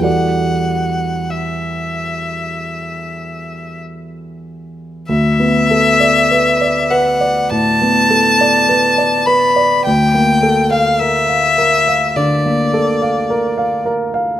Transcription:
<<
  \new Staff \with { instrumentName = "Violin" } { \time 4/4 \key e \minor \tempo 4 = 50 fis''4 e''2 r4 | e''4. fis''8 a''4. b''8 | g''8. f''16 e''4 d''4. r8 | }
  \new Staff \with { instrumentName = "Grand piano" } { \time 4/4 \key e \minor <e, g fis' a' d''>1 | d,16 b16 a'16 d''16 b'16 d''16 b'16 d''16 a,16 b16 a'16 d''16 b'16 d''16 b'16 d''16 | d,16 bes16 a'16 f''16 bes'16 f''16 bes'16 f''16 d16 bes16 a'16 f''16 bes'16 f''16 bes'16 f''16 | }
>>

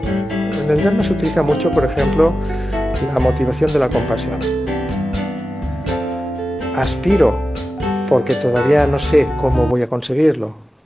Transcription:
<<
  \new Staff \with { instrumentName = "Tine electric piano" } { \time 4/4 \key g \major \tempo 4 = 124 << { r2 r8 a''8 g''8 f''8 | r1 | r1 | r1 |
r1 | } \\ { <e' a' cis'' g''>2. <ees' aes' c'' f''>4 | <g' a' b' fis''>1 | <c' d' b' e''>1 | <d' a' c'' f''>1 |
<g' a' b' fis''>1 | } >> }
  \new Staff \with { instrumentName = "Alto saxophone" } { \time 4/4 \key g \major r1 | r4 fis'8 e'8 r2 | r4 a'8 g'8 r2 | r4 a'8 c''8 r2 |
r4 d''8 b'8 r4 fis'8 ees'8 | }
  \new Staff \with { instrumentName = "Nylon-string guitar" } { \time 4/4 \key g \major << { <g cis' e'>8 <g cis' e'>4 <g cis' e'>4. <f c' ees'>8 r8 | <b fis' a'>4. <b fis' a'>4 <b fis' a'>4. | <e b d'>4 r8 <e b d'>4 <e b d'>4. | <c' d' a'>4. <c' d' a'>4 <c' d' a'>4. |
<b fis' a'>4 r8 <b fis' a'>4 <b fis' a'>4. | } \\ { a,2 e4 r4 | g2 d2 | c2 g,2 | f2 c2 |
g2 d2 | } >> }
  \new Staff \with { instrumentName = "Upright bass" } { \clef bass \time 4/4 \key g \major a,,2 a,,4 aes,,8 aes,,8 | g,,2 d,8 d,4 g,,8 | c,2 g,8 g,4 d,8 | f,2 c,8 c,4 f,8 |
g,2 d,8 d,8 b,,8 d,8 | }
  \new DrumStaff \with { instrumentName = "Drums" } \drummode { \time 4/4 <hh bd>8 hh8 <hh ss>8 <hh bd>8 <hh bd>8 <hh ss>8 hh8 <hh bd>8 | <hh bd ss>8 hh8 hh8 <hh bd>8 <hh bd ss>8 hh8 hh8 <hh bd ss>8 | <hh bd>8 hh8 <hh ss>8 <hh bd>8 <hh bd>8 <hh ss>8 hh8 <hh bd>8 | <hh bd ss>8 hh8 hh8 <hh bd>8 <hh bd ss>8 hh8 hh8 <hh bd ss>8 |
<hh bd>8 hh8 <hh ss>8 <hh bd>8 <hh bd>8 <hh ss>8 hh8 <hh bd>8 | }
>>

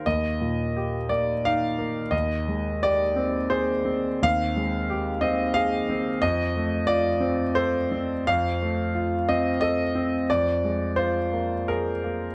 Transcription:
\new Staff \with { instrumentName = "Grand piano" } { \time 3/4 \key aes \lydian \tempo 4 = 88 << { ees''4. d''8 f''4 | ees''4 d''4 c''4 | f''4. ees''8 f''4 | ees''4 d''4 c''4 |
f''4. ees''8 ees''4 | d''4 c''4 bes'4 | } \\ { <ees, bes>8 bes,8 g'8 bes8 ees'8 bes8 | ees,8 aes8 g'8 c'8 aes'8 c'8 | ees,8 aes8 g'8 c'8 aes'8 c'8 | f,8 a8 f'8 c'8 a'8 c'8 |
f,8 a8 f'8 c'8 a'8 c'8 | f,8 aes8 f'8 bes8 aes'8 bes8 | } >> }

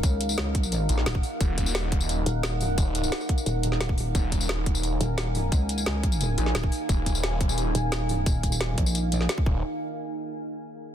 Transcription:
<<
  \new Staff \with { instrumentName = "Ambient pad" } { \time 4/4 \key ees \minor \tempo 4 = 175 << { ges''1~ | ges''1~ | ges''1 | aes''1~ |
aes''1~ | aes''1~ | aes''2.~ aes''8 r8 | r1 | } \\ { <ees' bes' f''>1~ | <ees' bes' f''>1~ | <ees' bes' f''>1~ | <ees' bes' f''>1~ |
<ees' bes' f''>1~ | <ees' bes' f''>1~ | <ees' bes' f''>2.~ <ees' bes' f''>8 r8 | r1 | } >> }
  \new Staff \with { instrumentName = "Detuned saw bass" } { \clef bass \time 4/4 \key ees \minor r2 r8 bes,,8 r4 | ees,,2~ ees,,8 r4. | ees,,4 r2. | ees,,2~ ees,,8 r4. |
r2 r8 bes,,8 r4 | ees,,2~ ees,,8 r4. | r2. r8 ees,,8 | r1 | }
  \new Staff \with { instrumentName = "Wobble bass" } { \clef bass \time 4/4 \key ees \minor des,2~ des,8 r8 ees,,8 r8 | r2 r8 ees,,4. | r2 ees,,2 | r2 r8 ees,,4. |
des,2~ des,8 r8 ees,,8 r8 | r2 r8 ees,,4. | ees,,4. bes,,4. r4 | r1 | }
  \new DrumStaff \with { instrumentName = "Drums" } \drummode { \time 4/4 <hh bd tamb>8 <hh tamb>16 tamb16 <hh sn>8 <hh bd>16 tamb16 <hh tamb>8 <hh tamb>16 sn16 <hh sn tamb>16 bd16 <hho tamb>8 | <hh bd tamb>8 <hh bd tamb>16 tamb16 <hh sn>8 <hh bd>16 tamb16 <hh tamb>8 <hh tamb>8 <hh sn tamb>8 <hho tamb>8 | <hh bd tamb>8 <hh tamb>16 tamb16 <hh sn>16 tamb16 <hh bd>16 tamb16 <hh tamb>8 <hh tamb>16 sn16 <hh sn tamb>16 bd16 <hho tamb>8 | <hh bd tamb>8 <hh bd tamb>16 tamb16 <hh sn>8 <hh bd>16 tamb16 <hh tamb>8 <hh tamb>8 <hh sn tamb>8 <hho tamb>8 |
<hh bd tamb>8 <hh tamb>16 tamb16 <hh sn>8 <hh bd>16 tamb16 <hh tamb>8 <hh tamb>16 sn16 <hh sn tamb>16 bd16 <hho tamb>8 | <hh bd tamb>8 <hh bd tamb>16 tamb16 <hh sn tamb>8 <hh bd>16 tamb16 <hh tamb>8 <hh tamb>8 <hh sn tamb>8 <hho tamb>8 | <hh bd tamb>8 <hh bd tamb>16 tamb16 <hh sn tamb>8 <hh bd>16 tamb16 <hh tamb>8 <hh tamb>16 sn16 <hh sn tamb>16 bd16 bd8 | r4 r4 r4 r4 | }
>>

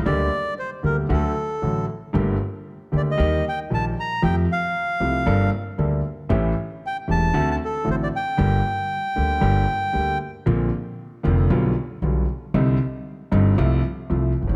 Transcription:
<<
  \new Staff \with { instrumentName = "Bandoneon" } { \time 4/4 \key g \minor \tempo 4 = 115 d''4 c''8 bes'8 a'4. r8 | r4. d''16 ees''8. g''8 a''8 bes''8 | g''8 f''2 r4. | r4 g''8 a''8. a''16 a'8 c''16 d''16 g''8~ |
g''2.~ g''8 r8 | \key bes \major r1 | r1 | }
  \new Staff \with { instrumentName = "Grand piano" } { \clef bass \time 4/4 \key g \minor <d, d g bes g'>8 r4 <d, d g bes g'>8 <d, d fis a fis'>8 r8 <a,, a, d fis a fis'>8 r8 | <g,, g, d a bes g'>8 r4 <d, d a bes g'>8 <ees, ees g bes g'>8 r8 <bes,, bes, ees g bes g'>8 r8 | <f, f a c' g'>8 r4 <c, c f a c' g'>8 <g,, g, g bes d' a'>8 r8 <d, d g bes d' a'>8 r8 | <a,, a, e a cis' g'>8 r4 <e,, e, e a cis' g'>8 <d, d a c' fis'>8 r8 <a,, a, d a c' fis'>8 r8 |
<g,, g, d g bes g'>8 r4 <d, d g bes g'>8 <g,, g, d g bes g'>8 r8 <d, d g bes g'>8 r8 | \key bes \major <bes,, bes, d bes c' f'>8 r4 <f,, f, d bes c' f'>8 <b,, b, d g b f'>8 r8 <b,, b, d g b f'>8 r8 | <c, c d g c' ees'>8 r4 <g,, g, d g c' ees'>8 <c, c f a f'>8 r8 <c, c f a f'>8 r32 g,,32 aes,,32 r32 | }
  \new Staff \with { instrumentName = "Upright bass" } { \clef bass \time 4/4 \key g \minor d,16. r4 r32 d,16. r32 d,16. r8 r32 a,,16. r8 r32 | g,,16. r4 r32 d,16. r32 ees,16. r8 r32 bes,,16. r8 r32 | f,16. r4 r32 c,16. r32 g,,16. r8 r32 d,16. r8 r32 | a,,16. r4 r32 e,,16. r32 d,16. r8 r32 a,,16. r8 r32 |
g,,16. r4 r32 d,16. r32 g,,16. r8 r32 d,16. r8 r32 | \key bes \major bes,,16. r4 r32 f,,16. r32 b,,16. r8 r32 b,,16. r8 r32 | c,16. r4 r32 g,,16. r32 c,16. r8 r32 c,16. r16 g,,32 aes,,32 r32 | }
>>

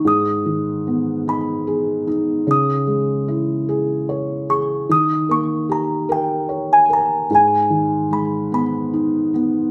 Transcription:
<<
  \new Staff \with { instrumentName = "Music box" } { \time 6/8 \key gis \minor \tempo 4. = 50 dis'''4. b''4. | dis'''2 r8 cis'''8 | dis'''8 cis'''8 ais''8 g''8. gis''16 ais''8 | gis''4 b''8 b''4. | }
  \new Staff \with { instrumentName = "Felt piano" } { \time 6/8 \key gis \minor gis,8 dis8 b8 dis'8 gis'8 dis'8 | cis8 gis8 e'8 gis'8 cis''8 gis'8 | dis8 ais8 g'8 ais'8 cis''8 ais'8 | gis,8 dis8 gis8 b8 dis'8 b8 | }
>>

